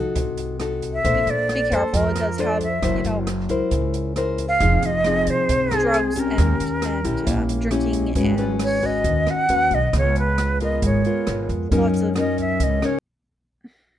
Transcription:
Already playing: nylon-string guitar F3 D#4 F#4 A4
0.15 upright bass C2, nylon-string guitar C3, kick, closed hi-hat
0.37 closed hi-hat
0.60 nylon-string guitar D#4 F#4 A4, cross-stick, closed hi-hat
0.82 kick, closed hi-hat
0.93 flute E5
1.04 upright bass A#1, nylon-string guitar A#3 D4 A4 C5, kick, closed hi-hat
1.27 upright bass A#1, flute D5, closed hi-hat
1.49 cross-stick, closed hi-hat
1.71 upright bass F2, nylon-string guitar D4 C5, kick, closed hi-hat
1.75 flute A4
1.94 upright bass F2, nylon-string guitar F3, flute A#4, kick, closed hi-hat
2.16 cross-stick, closed hi-hat
2.38 nylon-string guitar D4 A4 C5, flute D5, closed hi-hat
2.60 flute E5, kick, closed hi-hat
2.82 upright bass F#1, nylon-string guitar F#3 E4 A#4 C5, kick, cross-stick, closed hi-hat
3.05 upright bass F#1, closed hi-hat
3.27 cross-stick, closed hi-hat
3.49 upright bass C#2, nylon-string guitar E4 A#4 C5, kick, closed hi-hat
3.71 upright bass C#2, nylon-string guitar C#3, kick, closed hi-hat
3.94 closed hi-hat
4.16 nylon-string guitar E4 A#4 C5, cross-stick, closed hi-hat
4.38 kick, closed hi-hat
4.48 flute F5
4.60 upright bass F1, nylon-string guitar F3 C4 D#4 G#4, kick, closed hi-hat
4.82 upright bass F1, flute D#5, closed hi-hat
5.04 nylon-string guitar C4 D#4 G#4, cross-stick, closed hi-hat
5.27 upright bass C2, flute C5, kick, closed hi-hat
5.49 upright bass C2, nylon-string guitar C3, kick, closed hi-hat
5.71 nylon-string guitar C4 D#4 G#4, cross-stick, closed hi-hat
5.75 flute G#4
5.94 closed hi-hat
6.16 nylon-string guitar C#4 G4, flute A#4, kick, closed hi-hat
6.38 upright bass D#2, nylon-string guitar D#3, kick, cross-stick, closed hi-hat
6.60 upright bass D#2, closed hi-hat
6.82 cross-stick, closed hi-hat
7.04 upright bass A#1, nylon-string guitar C#4 E4 G4, kick, closed hi-hat
7.27 upright bass A#1, nylon-string guitar A#3, kick, closed hi-hat
7.49 closed hi-hat
7.71 nylon-string guitar C#4 E4 G4, cross-stick, closed hi-hat
7.93 kick, closed hi-hat
8.15 upright bass G#1, nylon-string guitar G#3 C#4 F#4 B4, kick, closed hi-hat
8.38 nylon-string guitar C#4 F#4 B4, closed hi-hat
8.59 cross-stick, closed hi-hat
8.64 flute C#5
8.82 nylon-string guitar C#4 F#4 B4, flute D#5, kick, closed hi-hat
9.04 upright bass D#2, nylon-string guitar D#3, kick, closed hi-hat
9.27 flute F#5, cross-stick, closed hi-hat
9.49 upright bass D#2, nylon-string guitar C#4 F#4 B4, closed hi-hat
9.71 upright bass B1, flute D#5, kick, closed hi-hat
9.93 upright bass C#2, nylon-string guitar C#3 B3 F4, kick, cross-stick, closed hi-hat
9.98 flute C#5
10.16 flute B4, closed hi-hat
10.38 cross-stick, closed hi-hat
10.60 nylon-string guitar B3 F4 A#4, flute D#5, kick, closed hi-hat
10.82 upright bass G#1, nylon-string guitar G#3, flute C#5, kick, closed hi-hat
11.05 nylon-string guitar B3 F4 A#4, closed hi-hat
11.27 upright bass G#1, cross-stick, closed hi-hat
11.49 upright bass F2, kick, closed hi-hat
11.71 upright bass F#2, nylon-string guitar F#3 C#4 D#4 A#4, kick, closed hi-hat
11.94 closed hi-hat
12.16 nylon-string guitar C#4 D#4 A#4, flute D#5, cross-stick, closed hi-hat
12.38 flute E5, kick, closed hi-hat
12.60 upright bass C#2, nylon-string guitar C#3, flute D#5, kick, closed hi-hat
12.82 nylon-string guitar C#4 D#4 A#4, flute C#5, cross-stick, closed hi-hat

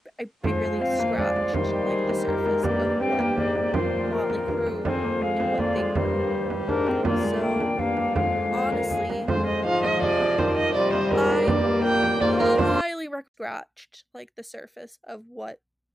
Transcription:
0.43 bassoon F3, viola G#3, violin F4, recorder C5, frame drum
0.80 viola C4, recorder F5
0.99 viola A#3, frame drum
1.17 viola G#3, recorder D5, frame drum
1.36 frame drum
1.53 bassoon D#3, viola G3, violin G4, recorder C5, frame drum
1.90 violin G#4
2.09 violin G4, frame drum
2.26 viola G3, recorder A#4, frame drum
2.46 viola G#3, frame drum
2.63 bassoon G2, viola A#3, violin G4, recorder D5, frame drum
3.00 viola C4, violin G4, recorder G5
3.19 viola A#3, frame drum
3.37 bassoon G#2, viola A#3, recorder D5, frame drum
3.55 frame drum
3.73 bassoon A#2, viola F3, violin F4, recorder C5, frame drum
4.13 recorder A#4
4.30 frame drum
4.48 bassoon G2, frame drum
4.67 frame drum
4.85 bassoon F2, viola C4, violin G#4, recorder C5 D5, frame drum
5.04 viola A#3
5.22 viola G#3, violin G#4, recorder F5
5.40 viola C4, frame drum
5.58 viola A#3, violin F4, recorder D5, frame drum
5.77 viola G#3, frame drum
5.95 bassoon G2, viola G3, violin A#4, recorder C5, frame drum
6.32 violin G4
6.50 frame drum
6.68 bassoon G#2, viola D4, recorder A#4, frame drum
6.87 viola C4, frame drum
7.04 bassoon A#2, viola A#3, violin F4, recorder D5, frame drum
7.23 viola G#3
7.40 viola A#3, violin D4, recorder G5
7.60 frame drum
7.78 bassoon G2, viola A#3, violin D4, recorder F5, frame drum
7.97 frame drum
8.15 bassoon F2, viola G#3, violin F4, recorder F5, frame drum
8.53 violin C5
8.72 violin A#4, frame drum
8.91 violin G#4, frame drum
9.09 violin A#4, frame drum
9.28 bassoon F2, viola G#3, recorder F4, violin C5, frame drum
9.46 violin D#5
9.64 bassoon G#2, viola F3, recorder F4, violin F5
9.83 violin D#5, frame drum
10.01 bassoon C3, recorder G#4, violin D5, frame drum
10.21 frame drum
10.38 bassoon D#3, recorder G4, violin C5, frame drum
10.57 violin D#5
10.74 bassoon C3, viola G3, recorder F4, violin D5
10.93 violin C5, frame drum
11.10 bassoon G#2, recorder G4, violin A#4, frame drum
11.30 frame drum
11.47 bassoon G2, viola A#3, violin D5, frame drum
11.84 bassoon A#2, recorder G4, violin G5
12.03 frame drum
12.21 bassoon G#2, viola A#3, recorder F4, violin D5, frame drum
12.39 violin A#4, frame drum
12.58 bassoon A#2, viola D4, recorder F4, violin C5, frame drum

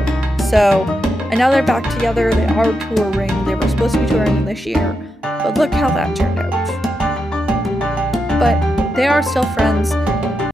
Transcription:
Already playing: upright bass C2
0.06 upright piano D#3 D#4 D#5, high bongo, high conga, high timbale
0.23 high bongo, high conga, high timbale
0.39 upright piano G3 G4 G5, high bongo, high conga, low timbale
0.55 upright bass G2, high bongo, high conga, high timbale
0.71 upright piano A#3 A#4 A#5, high bongo, high conga, low conga, high timbale
0.87 upright piano D#4 D#5 D#6, high bongo, high conga, low conga
1.04 upright bass F2, high bongo, low bongo, high conga, high timbale, low timbale
1.20 upright piano C4 C5 C6, high timbale
1.35 high bongo, high conga, high timbale
1.52 upright piano D#3 D#4 D#5, high bongo, high conga, high timbale
1.67 upright piano C4 C5 C6, high bongo, high conga, low timbale
1.84 upright bass A#1, upright piano D3 D4 D5, high bongo, high timbale
2.00 high bongo, high conga, high timbale
2.16 upright piano F3 F4 F5, high bongo, high conga
2.32 upright bass D#2, high bongo, low bongo, high conga, high timbale, low timbale
2.48 upright piano D#3 D#4 D#5, high conga, high timbale
2.64 upright piano D#3 D#4 D#5, high bongo, high conga, high timbale
2.80 high bongo, high conga, high timbale
2.97 upright piano G3 G4 G5, high bongo, high conga, low timbale
3.13 upright bass A#1, high bongo, high conga, high timbale
3.29 upright piano A#3 A#4 A#5, high bongo, high conga, low conga, high timbale
3.45 upright piano D#4 D#5 D#6, high bongo, high conga
3.61 upright bass C2, high bongo, low bongo, high conga, high timbale, low timbale
3.78 upright piano A#3 A#4 A#5, high conga, high timbale
3.94 upright bass C2, upright piano C4 D#4 G4, low bongo, high conga, high timbale
4.10 upright bass C2, upright piano C4 D#4 G4, low bongo, high conga, high timbale
4.26 upright bass C2, upright piano C4 D#4 G4, low bongo, high conga, high timbale
4.75 upright bass F2, upright piano D#4 F4 A4, low bongo, high conga, high timbale
5.23 upright piano D3 D4 D5, high conga, low agogo
5.40 high conga, low agogo
5.56 upright piano F3 F4 F5, high conga, low timbale
5.72 upright bass D#2, upright piano D3 D4 D5, high conga, low agogo
5.88 high conga, low conga, low agogo
6.04 upright piano G3 G4 G5, high conga, low conga
6.20 upright bass F2, high conga, low timbale, low agogo
6.37 upright piano F4 F5 F6
6.52 upright piano A3 A4 A5, high conga, low agogo
6.68 upright piano C4 C5 C6, high conga
6.84 high conga, low timbale, low agogo
7.00 upright bass D#2, upright piano D3 D4 D5, low agogo
7.16 upright piano G3 G4 G5, high conga
7.32 upright piano D4 D5 D6, high conga
7.48 upright bass A#1, high conga, low timbale, low agogo
7.65 upright piano G3 G4 G5, high conga
7.81 upright piano D3 D4 D5, high conga, low agogo
7.97 high conga, low agogo
8.13 upright piano F3 F4 F5, high conga, low timbale
8.29 upright bass D#2, upright piano D3 D4 D5, high conga, low agogo
8.46 high conga, low conga, low agogo
8.61 upright piano G3 G4 G5, high conga, low conga
8.78 upright bass F2, high conga, low timbale, low agogo
8.94 upright piano F4 F5 F6
9.10 upright piano A3 A4 A5, high conga, high timbale, low agogo
9.26 upright piano C4 C5 C6, high conga
9.43 high conga, low agogo
9.59 upright bass D#2, upright piano D3 D4 D5, low timbale, low agogo
9.75 upright piano G3 G4 G5, high conga
9.91 upright piano D4 D5 D6, high conga
10.07 upright bass A#1, high conga, low timbale, low agogo
10.23 upright piano G3 G4 G5, high conga, low timbale
10.39 upright piano D3 D4 D5, cowbell, high conga, low agogo

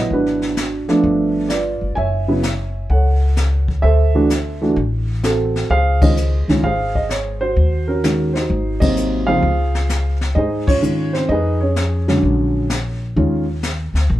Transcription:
Already playing: grand piano B2 F#3 B3 E4 D#5
0.10 upright bass G#1, grand piano D4 F#4 B4, brush sweep, kick
0.26 snare
0.42 snare
0.57 snare, hi-hat pedal
0.88 grand piano F3 A3 B3 D4, muted upright bass stroke, snare
1.03 upright bass G1, brush sweep, kick
1.49 grand piano F4 B4 D5, snare, hi-hat pedal
1.81 upright bass G1
1.95 upright bass F#1, grand piano C#5 E5 G#5, brush sweep, kick
2.28 grand piano C#3 F#3 B3 E4
2.43 snare, hi-hat pedal
2.90 upright bass C#2, grand piano A4 C#5 F#5, brush sweep, kick
3.37 snare, hi-hat pedal
3.68 kick
3.82 upright bass D2, grand piano A4 C5 E5, brush sweep, kick
4.15 grand piano E3 A3 D4 F#4
4.30 snare, hi-hat pedal
4.61 grand piano E3 A3 D4 F#4
4.76 upright bass A1, brush sweep, kick
5.23 grand piano C4 F#4 A4, snare, hi-hat pedal
5.56 snare
5.70 upright bass C#2, grand piano G#4 C5 F5, brush sweep, kick
6.02 grand piano D#3 G#3 C#4 F4 G#4 C5 D#5, kick, ride
6.17 hi-hat pedal
6.48 upright bass C2, grand piano D#3 G#3 C#4 F4, snare
6.63 upright bass G#1, grand piano G#4 C5 F5, brush sweep, kick
6.95 grand piano D#5, kick
7.10 grand piano C#5, snare, hi-hat pedal
7.41 grand piano F#4 C5
7.56 upright bass D#2, brush sweep, kick
7.88 grand piano C#4 F#4 A#4
8.03 grand piano D#3 G#3 C#4 F#4, snare, hi-hat pedal
8.33 grand piano D#4 F#4 C5, snare
8.50 upright bass G#1, brush sweep, kick
8.80 grand piano C3 F#3 A#3 C4 D#4 C5 D#5, kick, ride
8.96 hi-hat pedal
9.27 grand piano C#2 C3 F3 A#3 D#4 F4 G#4 C5 F5
9.43 upright bass C#2, brush sweep, kick
9.75 snare
9.89 snare, hi-hat pedal
10.21 snare
10.35 upright bass G#2, grand piano D#4 G#4 C5 D#5, brush sweep, kick
10.67 grand piano C#4 F4 C#5, kick, crash
10.82 grand piano D#3 G#3 C#4 F4, hi-hat pedal
11.13 grand piano C4 C5, snare
11.29 upright bass F2, grand piano D#4 G#4 B4 D#5, brush sweep, kick
11.60 grand piano C#4 G#4 C#5
11.76 snare, hi-hat pedal
12.08 grand piano D3 F#3 G#3 C#4, snare
12.23 upright bass A#1, brush sweep, kick
12.70 snare, hi-hat pedal
13.16 upright bass D#2, grand piano D#3 G#3 C#4 F4, brush sweep, kick
13.63 snare, hi-hat pedal
13.94 upright bass D2, snare
14.10 upright bass A#1, brush sweep, kick

